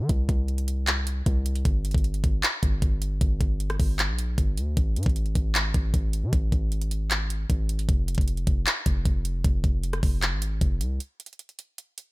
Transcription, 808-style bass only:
0.09 0.28 C2 loud
0.29 1.22 C2 loud
1.26 1.64 C2 loud
1.65 1.93 G1 loud
1.95 2.23 G1 loud
2.24 2.42 G1 loud
2.63 2.81 G1 loud
2.82 3.20 G1 loud
3.21 3.40 G1 loud
3.41 3.78 G1 loud
3.80 4.10 G1 loud
4.09 4.37 A#1 loud
4.38 4.59 G1 loud
4.58 4.76 D2 loud
4.77 4.98 G#1 loud
4.96 5.06 G#2 loud
5.06 5.34 G#1 loud
5.35 5.73 G#1 loud
5.74 5.93 G#1 loud
5.94 6.25 G#1 loud
6.23 6.32 C3 loud
6.33 6.52 G#1 loud
6.52 7.46 G#1 loud
7.50 7.87 G#1 loud
7.89 8.17 F1 loud
8.18 8.46 F1 loud
8.47 8.66 F1 loud
8.86 9.05 F1 loud
9.05 9.43 F1 loud
9.44 9.63 F1 loud
9.64 10.01 F1 loud
10.03 10.34 F1 loud
10.32 10.60 G#1 loud
10.61 10.82 F1 loud
10.81 10.99 C2 loud

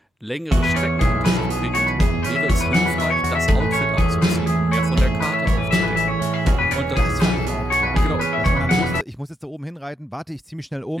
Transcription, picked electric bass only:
0.52 0.96 E2 medium
1.01 2.00 B1 medium
2.00 2.22 E2 medium
2.49 3.16 E2 medium
3.23 3.46 E2 medium
3.49 3.93 A1 medium
3.98 4.97 E2 medium
4.97 5.20 A1 medium
5.47 6.14 A1 medium
6.21 6.44 A2 medium
6.47 6.91 E1 medium
6.97 7.97 B1 medium
7.97 8.18 E1 medium
8.46 9.01 E1 medium

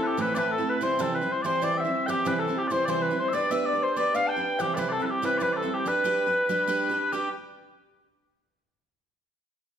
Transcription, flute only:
0.00 0.20 A4 medium
0.19 0.36 B4 medium
0.36 0.49 B4 medium
0.50 0.66 A4 medium
0.68 0.81 B4 medium
0.82 1.11 C5 medium
1.14 1.32 B4 medium
1.31 1.44 C5 medium
1.45 1.64 C5 medium
1.62 1.75 D5 medium
1.75 1.81 G5 medium
1.80 2.09 E5 medium
2.08 2.40 G4 medium
2.39 2.56 A4 medium
2.56 2.62 G4 medium
2.71 2.87 C5 loud
2.89 3.04 C5 medium
3.02 3.19 B4 medium
3.20 3.36 C5 medium
3.34 3.52 D5 medium
3.65 3.84 D5 loud
3.83 3.96 C5 medium
3.96 4.16 D5 loud
4.15 4.29 F5 medium
4.27 4.61 G5 loud
4.27 4.32 A5 medium
4.59 4.78 G4 medium
4.76 4.93 B4 medium
4.92 5.09 A4 medium
5.09 5.22 G4 medium
5.23 5.40 B4 medium
5.42 5.54 B4 medium
5.56 5.72 A4 medium
5.73 5.89 G4 medium
5.88 6.82 B4 medium
7.13 7.29 G4 medium

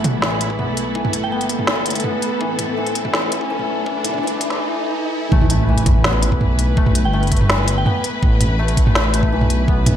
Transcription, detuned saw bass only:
0.00 0.60 A1 loud
0.59 1.25 B1 medium
1.23 2.03 G1 medium
2.41 3.51 A1 loud
3.50 4.15 B1 medium
4.14 4.59 G1 medium
5.32 6.42 A1 loud
6.41 7.06 B1 medium
7.05 7.85 G1 loud
8.23 9.33 A1 loud
9.32 9.97 B1 medium

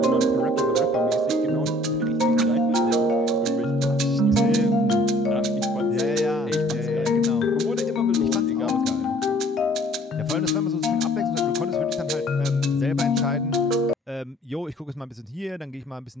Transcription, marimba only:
0.04 0.40 C4 medium
0.04 0.57 C6 medium
0.40 0.93 G5 medium
0.58 0.94 G4 medium
0.58 1.12 C6 medium
0.76 1.30 F5 medium
0.94 1.12 D#5 medium
0.94 1.30 G5 medium
1.31 1.84 D#4 medium
1.48 1.85 D#3 medium
1.85 2.21 D#4 medium
2.21 2.57 A#3 medium
2.21 2.73 A#5 medium
2.57 3.09 F5 medium
2.74 3.10 F4 medium
2.74 3.28 A#5 medium
2.92 3.46 D#5 medium
3.10 3.28 C#5 medium
3.10 3.46 F5 medium
3.46 3.99 C#4 medium
3.64 4.00 C#3 medium
3.82 4.36 C#5 medium
4.00 4.36 C#4 medium
4.36 4.72 A#3 medium
4.36 4.71 F5 medium
4.72 4.88 F5 medium
4.89 5.26 F4 medium
4.89 5.44 F5 medium
5.25 5.62 C#5 medium
5.25 5.80 D#5 medium
5.62 6.16 G5 medium
5.80 6.16 F4 medium
5.98 6.15 A#4 medium
6.16 6.50 A#4 medium
6.52 6.88 D#3 medium
6.52 6.87 A#4 medium
6.88 7.05 A#4 medium
7.06 7.42 A#3 medium
7.06 7.60 A#4 medium
7.41 7.78 G4 medium
7.41 7.96 G#4 medium
7.77 8.32 C5 medium
7.96 8.32 A#3 medium
8.14 8.31 D#4 medium
8.32 8.68 D#4 medium
8.68 9.04 C4 medium
8.68 9.03 G5 medium
9.04 9.21 G5 medium
9.22 9.58 G4 medium
9.22 9.76 G5 medium
9.57 9.75 D#5 medium
9.57 9.93 F5 medium
10.11 10.47 D#3 medium
10.29 10.45 D#4 medium
10.46 10.83 D#4 medium
10.83 11.19 A#3 medium
10.83 11.18 F5 medium
11.19 11.36 F5 medium
11.37 11.73 F4 medium
11.37 11.91 F5 medium
11.73 11.91 C#5 medium
11.73 12.09 D#5 medium
12.08 12.63 A#4 medium
12.27 12.63 C#3 medium
12.63 12.99 C#4 medium
12.99 13.35 A#3 medium
12.99 13.51 F5 medium
13.53 13.89 F4 medium
13.53 13.93 F5 medium
13.89 13.93 C#5 medium
13.89 13.93 D#5 medium

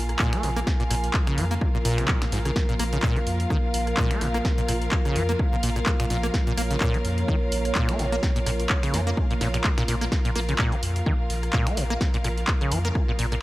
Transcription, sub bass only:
0.00 0.15 A#1 medium
0.43 0.62 A#1 medium
0.91 1.10 A#1 medium
1.38 1.57 F2 medium
1.85 2.04 A#1 medium
2.32 2.51 A#1 medium
2.80 2.99 A#1 medium
3.27 3.46 F2 medium
3.74 3.93 A#1 medium
4.21 4.40 A#1 medium
4.69 4.88 A#1 loud
5.16 5.35 F2 medium
5.63 5.82 A#1 medium
6.10 6.29 A#1 medium
6.58 6.77 A#1 loud
7.05 7.24 F2 medium
7.52 7.71 A#1 medium
7.99 8.18 A#1 medium
8.47 8.66 A#1 loud
8.94 9.13 F2 medium
9.41 9.60 A#1 medium
9.88 10.07 A#1 medium
10.36 10.55 A#1 loud
10.83 11.02 F2 medium
11.30 11.49 A#1 medium
11.77 11.96 A#1 medium
12.24 12.44 A#1 loud
12.72 12.91 F2 medium
13.19 13.38 A#1 medium

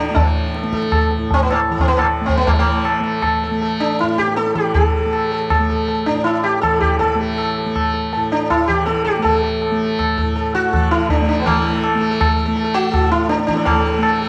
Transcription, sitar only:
0.00 0.14 D4 medium
0.15 0.69 A3 medium
0.56 0.72 A4 soft
0.73 0.91 A4 soft
0.95 1.12 A4 soft
1.34 1.42 C4 medium
1.43 1.52 B3 medium
1.52 1.60 A3 medium
1.72 1.89 A4 soft
1.81 1.88 C4 medium
1.88 1.98 B3 loud
1.97 2.07 A3 medium
2.26 2.36 C4 medium
2.37 2.47 B3 medium
2.47 2.52 A3 medium
2.53 2.59 G3 medium
2.59 3.01 A3 medium
2.66 2.83 A4 soft
3.03 3.21 A4 soft
3.24 3.41 A4 soft
3.43 3.60 A4 soft
3.62 3.79 A4 soft
3.80 4.00 D4 medium
4.00 4.19 E4 medium
4.18 4.36 G4 medium
4.36 4.55 A4 medium
4.55 4.74 G4 medium
4.74 5.27 A4 medium
5.32 5.49 A4 soft
5.51 5.68 A4 soft
5.69 5.87 A4 soft
5.88 6.06 A4 soft
6.06 6.24 D4 medium
6.24 6.44 E4 medium
6.43 6.61 G4 medium
6.61 6.80 A4 medium
6.80 6.99 G4 medium
6.99 7.19 A4 medium
7.21 7.37 A4 soft
7.38 7.55 A4 soft
7.93 8.11 A4 soft
8.14 8.31 A4 soft
8.32 8.50 D4 medium
8.50 8.70 E4 medium
8.68 8.85 G4 medium
8.86 9.04 A4 medium
9.05 9.22 G4 medium
9.22 9.42 A4 medium
9.43 9.60 A4 soft
10.18 10.34 A4 soft
10.36 10.53 A4 soft
10.55 10.91 F#4 medium
10.55 10.71 A4 soft
10.73 10.90 A4 soft
10.91 11.08 E4 medium
10.91 11.08 A4 soft
11.10 11.27 D4 medium
11.10 11.27 A4 soft
11.28 11.39 D4 medium
11.28 11.45 A4 soft
11.40 11.46 B3 medium
11.46 11.98 A3 medium
11.56 11.64 A4 soft
11.65 11.71 A4 soft
11.73 11.90 A4 soft
12.01 12.10 A4 soft
12.11 12.19 A4 soft
12.20 12.27 A4 soft
12.29 12.35 A4 soft
12.36 12.44 A4 soft
12.46 12.54 A4 soft
12.55 12.63 A4 soft
12.64 12.81 A4 soft
12.74 13.11 F#4 loud
12.82 12.90 A4 soft
12.91 13.00 A4 soft
13.01 13.18 A4 soft
13.11 13.29 E4 loud
13.19 13.36 A4 soft
13.29 13.45 D4 medium
13.37 13.54 A4 soft
13.47 13.64 D4 medium
13.55 13.73 A4 soft
13.65 14.16 A3 medium
13.75 13.83 A4 soft
13.85 13.92 A4 soft
13.94 14.01 A4 soft
14.02 14.12 A4 soft
14.13 14.20 A4 soft
14.22 14.28 A4 soft

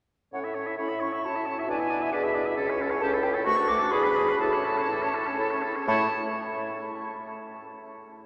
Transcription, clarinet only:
0.34 0.46 C#4 soft
0.44 0.57 E4 soft
0.55 0.68 C#4 soft
0.67 0.78 E4 soft
0.78 0.90 C#4 soft
0.89 1.02 E4 soft
1.01 1.14 C#4 soft
1.12 1.23 E4 soft
1.24 1.37 C#4 soft
1.35 1.48 E4 soft
1.46 1.59 C#4 soft
1.57 1.67 E4 soft
1.67 1.80 D4 soft
1.78 1.91 E4 soft
1.89 2.01 D4 soft
2.00 2.10 E4 soft
2.11 2.24 D4 soft
2.23 2.36 E4 soft
2.34 2.48 D4 soft
2.46 2.56 E4 medium
2.57 2.70 C#4 medium
2.68 2.81 E4 soft
2.79 2.93 C#4 medium
2.91 3.01 E4 medium
3.02 3.16 C#4 medium
3.14 3.26 E4 medium
3.25 3.36 C#4 medium
3.35 3.46 E4 medium
3.47 3.59 A3 medium
3.58 3.71 D4 medium
3.70 3.82 A3 medium
3.81 3.93 D4 medium
3.93 4.06 E4 medium
4.05 4.19 D4 medium
4.17 4.31 E4 medium
4.29 4.40 D4 medium
4.40 4.54 E4 medium
4.52 4.66 C#4 soft
4.65 4.78 E4 soft
4.77 4.88 C#4 soft
4.89 5.03 E4 soft
5.02 5.15 C#4 soft
5.14 5.27 E4 soft
5.26 5.38 C#4 medium
5.39 5.53 E4 medium
5.52 5.65 C#4 soft
5.64 5.78 E4 soft
5.76 5.87 C#4 soft
5.88 6.08 E4 medium

